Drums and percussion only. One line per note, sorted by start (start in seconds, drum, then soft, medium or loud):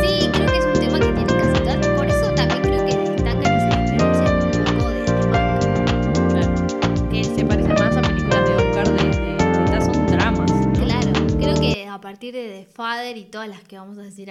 0.08 cabasa soft
0.21 closed hi-hat medium
0.21 cabasa medium
0.35 clap medium
0.35 cabasa soft
0.48 kick loud
0.48 cabasa soft
0.75 closed hi-hat medium
0.75 cabasa medium
0.90 cabasa soft
1.02 kick loud
1.02 high bongo medium
1.02 cabasa soft
1.16 low conga medium
1.29 closed hi-hat medium
1.29 cabasa medium
1.42 high conga medium
1.42 low conga medium
1.42 cabasa soft
1.56 kick loud
1.56 clap medium
1.56 cabasa soft
1.70 cabasa soft
1.83 closed hi-hat medium
1.83 cabasa medium
1.97 cabasa soft
2.10 kick loud
2.10 cabasa soft
2.24 cabasa soft
2.37 closed hi-hat medium
2.37 cabasa medium
2.51 clap medium
2.51 cabasa soft
2.64 kick loud
2.64 cabasa soft
2.78 cabasa soft
2.91 closed hi-hat medium
2.91 high conga medium
2.91 cabasa medium
3.05 cabasa soft
3.18 kick loud
3.18 cabasa soft
3.32 low conga medium
3.45 closed hi-hat medium
3.45 cabasa medium
3.59 cabasa soft
3.72 kick loud
3.72 clap medium
3.72 cabasa soft
3.87 cabasa soft
3.99 closed hi-hat medium
3.99 high conga medium
3.99 cabasa medium
4.13 cabasa soft
4.26 kick medium
4.26 cabasa soft
4.40 cabasa soft
4.53 closed hi-hat medium
4.53 cabasa medium
4.67 clap medium
4.67 cabasa soft
4.80 kick loud
4.80 cabasa soft
5.07 closed hi-hat medium
5.07 cabasa medium
5.22 cabasa soft
5.34 kick loud
5.34 high bongo medium
5.34 cabasa soft
5.48 low conga medium
5.61 closed hi-hat medium
5.61 cabasa medium
5.75 high conga medium
5.75 low conga medium
5.75 cabasa soft
5.88 kick loud
5.88 clap medium
5.88 cabasa soft
6.03 cabasa soft
6.15 closed hi-hat medium
6.15 cabasa medium
6.30 cabasa soft
6.42 kick medium
6.42 cabasa soft
6.57 cabasa soft
6.69 closed hi-hat medium
6.69 cabasa medium
6.83 clap medium
6.83 cabasa soft
6.96 kick loud
6.96 cabasa soft
7.24 closed hi-hat medium
7.24 high conga medium
7.24 cabasa medium
7.38 cabasa soft
7.51 kick loud
7.51 cabasa soft
7.65 low conga medium
7.78 closed hi-hat medium
7.78 cabasa medium
7.92 cabasa soft
8.05 kick loud
8.05 clap medium
8.05 cabasa soft
8.19 cabasa soft
8.32 closed hi-hat medium
8.32 high conga medium
8.32 cabasa medium
8.46 cabasa soft
8.59 kick medium
8.59 cabasa soft
8.73 cabasa soft
8.85 closed hi-hat medium
8.85 cabasa medium
9.00 clap medium
9.00 cabasa soft
9.13 kick loud
9.13 cabasa soft
9.39 closed hi-hat medium
9.39 cabasa medium
9.54 cabasa soft
9.67 kick loud
9.67 high bongo medium
9.67 cabasa soft
9.81 low conga medium
9.93 closed hi-hat loud
9.93 cabasa medium
10.07 high conga medium
10.07 low conga medium
10.07 cabasa soft
10.21 kick loud
10.21 clap medium
10.21 cabasa soft
10.35 cabasa soft
10.47 closed hi-hat medium
10.47 cabasa medium
10.62 cabasa soft
10.75 kick medium
10.75 cabasa soft
10.89 cabasa soft
11.02 closed hi-hat medium
11.02 high conga medium
11.02 cabasa medium
11.16 clap medium
11.16 cabasa soft
11.29 kick medium
11.29 cabasa soft
11.43 cabasa soft
11.56 closed hi-hat loud
11.56 high bongo medium
11.56 cabasa medium
11.70 cabasa soft